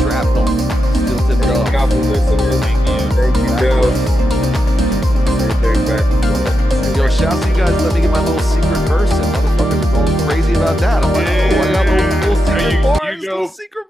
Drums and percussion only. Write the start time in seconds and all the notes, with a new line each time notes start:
0.11 tambourine
0.23 kick, tambourine
0.35 tambourine
0.47 open hi-hat
0.59 tambourine
0.70 kick, clap, tambourine
0.83 tambourine
0.95 open hi-hat
1.07 tambourine
1.18 kick, tambourine
1.31 tambourine
1.43 clap, open hi-hat
1.55 tambourine
1.66 kick, clap, tambourine
1.79 tambourine
1.91 open hi-hat
2.03 tambourine
2.14 kick, tambourine
2.27 tambourine
2.39 open hi-hat
2.52 tambourine
2.63 kick, clap, tambourine
2.75 tambourine
2.87 open hi-hat
2.99 tambourine
3.11 kick, tambourine
3.22 tambourine
3.35 open hi-hat
3.48 tambourine
3.59 kick, clap, tambourine
3.71 tambourine
3.83 open hi-hat
3.95 tambourine
4.07 kick, tambourine
4.19 tambourine
4.31 open hi-hat
4.43 tambourine
4.55 kick, clap, tambourine
4.67 tambourine
4.79 open hi-hat
4.92 tambourine
5.03 kick, tambourine
5.16 tambourine
5.27 clap, open hi-hat
5.39 tambourine
5.50 kick, clap, tambourine
5.64 tambourine
5.75 open hi-hat
5.86 tambourine
5.98 kick, tambourine
6.11 tambourine
6.23 open hi-hat
6.35 tambourine
6.46 kick, clap, tambourine
6.59 tambourine
6.71 open hi-hat
6.83 tambourine
6.95 kick, closed hi-hat, tambourine
7.07 tambourine
7.19 open hi-hat
7.31 closed hi-hat, tambourine
7.42 kick, clap, closed hi-hat, tambourine
7.54 tambourine
7.67 open hi-hat
7.79 closed hi-hat, tambourine
7.90 kick, closed hi-hat, tambourine
8.02 closed hi-hat, tambourine
8.15 open hi-hat
8.26 closed hi-hat, tambourine
8.39 kick, clap, closed hi-hat, tambourine
8.51 closed hi-hat, tambourine
8.63 open hi-hat
8.75 closed hi-hat, tambourine
8.87 kick, closed hi-hat, tambourine
8.99 tambourine
9.11 clap, open hi-hat
9.23 closed hi-hat, tambourine
9.35 kick, clap, closed hi-hat, tambourine
9.47 tambourine
9.59 open hi-hat
9.71 closed hi-hat, tambourine
9.82 kick, closed hi-hat, tambourine
9.95 closed hi-hat, tambourine
10.07 open hi-hat
10.19 closed hi-hat, tambourine
10.31 kick, clap, closed hi-hat, tambourine
10.43 closed hi-hat, tambourine
10.55 open hi-hat
10.67 closed hi-hat, tambourine
10.78 kick, closed hi-hat, tambourine
10.91 tambourine
11.03 open hi-hat
11.14 closed hi-hat, tambourine
11.27 kick, clap, closed hi-hat, tambourine
11.39 tambourine
11.51 open hi-hat
11.62 closed hi-hat, tambourine
11.74 kick, closed hi-hat, tambourine
11.87 closed hi-hat, tambourine
11.99 open hi-hat
12.11 closed hi-hat, tambourine
12.23 kick, clap, closed hi-hat, tambourine
12.35 closed hi-hat, tambourine
12.47 open hi-hat
12.59 closed hi-hat, tambourine
12.70 kick, closed hi-hat, tambourine
12.83 closed hi-hat, tambourine
12.95 clap, open hi-hat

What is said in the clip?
Shrapnel, steel tip Thank dove. y'all for listening. Thank you. Thank you, Dubs. Backwoodz. You know I'm saying? Thank Backwoodz. All that good shit. Yo, shout out to you guys. Let me get my little secret verse in. Motherfuckers are going crazy about that. I'm like, oh, I got a little little secret You- you bars, go- little secret